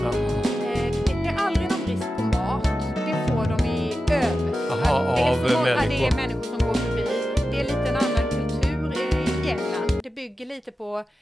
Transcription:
Already playing: F#3 G#3 B3 D#4 F#4 G#4
0.11 G#1 F#3 G#3 B3 D#4 G#4 B4, closed hi-hat
0.29 closed hi-hat
0.43 snare, closed hi-hat
0.60 F#3 G#3 B3 D#4 G#4, closed hi-hat
0.75 E1, snare, closed hi-hat
0.93 snare, closed hi-hat
1.05 F#1 F#3 A3 C#4 E4 A4, kick, closed hi-hat
1.24 closed hi-hat
1.39 closed hi-hat
1.54 F#2 F#3 A3 C#4 E4 B4, kick, closed hi-hat
1.70 muted fingered electric bass stroke, snare, closed hi-hat
1.86 F#2, closed hi-hat
2.00 F#3 A3 C#4 E4 A4, closed hi-hat
2.18 A2 F#3 E4 A4, closed hi-hat
2.32 B1 F#3 A3 B3 D#4 A4, kick, closed hi-hat
2.64 C#2 F#3 A3 B3 D#4 A4, kick, closed hi-hat
2.81 closed hi-hat
2.96 F#3 D#4 A4, high tom
3.12 F#3 A3 B3 D#4 A4, mid tom
3.27 D#2, mid tom
3.45 floor tom
3.58 E2 F#3 B3 D#4 E4 G#4, kick, closed hi-hat
3.77 closed hi-hat
3.91 E4, closed hi-hat
4.07 E3 F#3 B3 D#4 E4 G#4, kick, closed hi-hat
4.22 E2 G#4, snare, closed hi-hat
4.39 closed hi-hat
4.53 F#3 B3 D#4 E4 F#4 A#4, open hi-hat
4.70 closed hi-hat
4.85 F#2, kick, closed hi-hat
5.16 E2 F#3 B3 D#4 E4 B4 A#5, closed hi-hat
5.34 closed hi-hat
5.48 snare, closed hi-hat
5.64 F#3 B3 D#4 E4 G#4
5.80 G#1, snare, closed hi-hat
5.97 closed hi-hat
6.11 A#1 G#3 A#3 D4 F4 A#4, kick, closed hi-hat
6.29 closed hi-hat
6.43 G#4, closed hi-hat
6.59 A#2 G#3 A#3 D4 F4 A#4, kick, closed hi-hat
6.74 A#1 A#4, snare, closed hi-hat
6.91 closed hi-hat
7.05 G#3 A#3 D4 F4 G4 C5, open hi-hat
7.22 closed hi-hat
7.34 C2 D5, kick, closed hi-hat
7.43 C5
7.53 A#4
7.62 C5
7.68 A#1 G#3 A#3 D4 F4 C5 D5, closed hi-hat
7.86 closed hi-hat
8.00 snare, closed hi-hat
8.16 G#3 A#3 D4 F4 A#4, kick, closed hi-hat
8.31 D2, closed hi-hat
8.49 closed hi-hat
8.63 D#2 F#3 A#3 C#4 D#4 A#4, kick, closed hi-hat
8.95 F#4, snare, closed hi-hat
9.11 D#3 F#3 A#3 C#4 D#4 A#4, kick, closed hi-hat
9.26 D#2, snare, closed hi-hat
9.57 F3 A#3 C#4 D#4 G#4 A#4, open hi-hat
9.64 F#3
9.74 closed hi-hat
9.89 F#2, kick, closed hi-hat

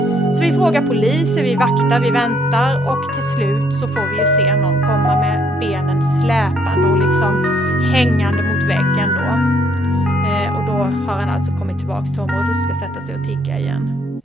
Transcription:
Already playing: C#3 F#3 A#3 G#4 F#5 F#6
1.58 A#5
1.80 A#4
2.22 F#2 B4
2.65 E4
2.89 C#6
3.09 C#5
3.52 B3
3.96 B4
4.18 D#5
4.83 G#4
5.05 F#5
6.56 A#4
6.77 F#4
7.00 B4
7.44 D#5
8.33 C#5
8.76 B4
9.19 A#4
10.06 G#4
12.29 A#4
12.75 C#3
12.96 F4
13.33 F#3
13.59 A#3
13.94 G#4

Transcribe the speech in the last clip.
Så vi frågar poliser, vi vaktar, vi väntar och till slut så får vi ju se någon komma med benen släpande och liksom hängande mot väggen då. Eh, och då har han alltså kommit tillbaks till området och ska sätta sig och tigga igen.